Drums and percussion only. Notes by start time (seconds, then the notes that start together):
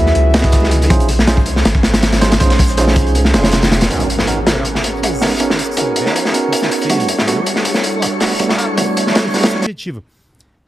0.06 snare
0.15 closed hi-hat
0.34 snare, closed hi-hat
0.39 snare, closed hi-hat
0.44 kick, snare, closed hi-hat
0.52 kick, snare, closed hi-hat
0.63 snare
0.71 closed hi-hat
0.81 snare, closed hi-hat
0.90 kick, closed hi-hat
1.00 closed hi-hat
1.09 closed hi-hat, open hi-hat
1.19 snare
1.27 snare, closed hi-hat
1.37 kick
1.46 closed hi-hat
1.56 snare
1.65 snare, closed hi-hat
1.75 kick
1.83 snare, closed hi-hat
1.94 snare, closed hi-hat
2.02 snare, closed hi-hat
2.12 snare, closed hi-hat
2.21 snare, closed hi-hat
2.31 snare, closed hi-hat
2.40 kick, snare, closed hi-hat
2.50 snare, closed hi-hat
2.59 kick, closed hi-hat
2.69 snare, closed hi-hat
2.77 snare, closed hi-hat
2.87 snare
2.96 kick, closed hi-hat
3.06 closed hi-hat
3.15 closed hi-hat
3.25 snare
3.34 snare, closed hi-hat
3.44 snare, closed hi-hat
3.51 snare, closed hi-hat
3.63 snare, closed hi-hat
3.72 snare, closed hi-hat
3.81 snare, closed hi-hat
3.90 closed hi-hat
4.00 closed hi-hat
4.10 closed hi-hat
4.19 snare
4.27 closed hi-hat
4.47 snare, closed hi-hat
4.65 closed hi-hat
4.75 snare
4.84 closed hi-hat
5.03 closed hi-hat
5.21 snare, open hi-hat
5.40 closed hi-hat
5.50 snare
5.59 closed hi-hat
5.77 closed hi-hat
5.96 closed hi-hat
6.06 snare
6.16 closed hi-hat
6.25 snare
6.34 closed hi-hat
6.53 closed hi-hat
6.62 snare
6.72 closed hi-hat
6.81 closed hi-hat
6.90 closed hi-hat
7.00 closed hi-hat
7.08 closed hi-hat
7.18 snare
7.28 closed hi-hat
7.46 closed hi-hat
7.56 snare
7.65 closed hi-hat
7.74 snare
7.84 closed hi-hat
8.02 closed hi-hat
8.20 snare, open hi-hat
8.40 closed hi-hat
8.49 snare
8.58 closed hi-hat
8.77 closed hi-hat
8.97 closed hi-hat
9.07 snare
9.15 snare, closed hi-hat
9.34 snare, open hi-hat
9.43 snare, closed hi-hat
9.62 snare, open hi-hat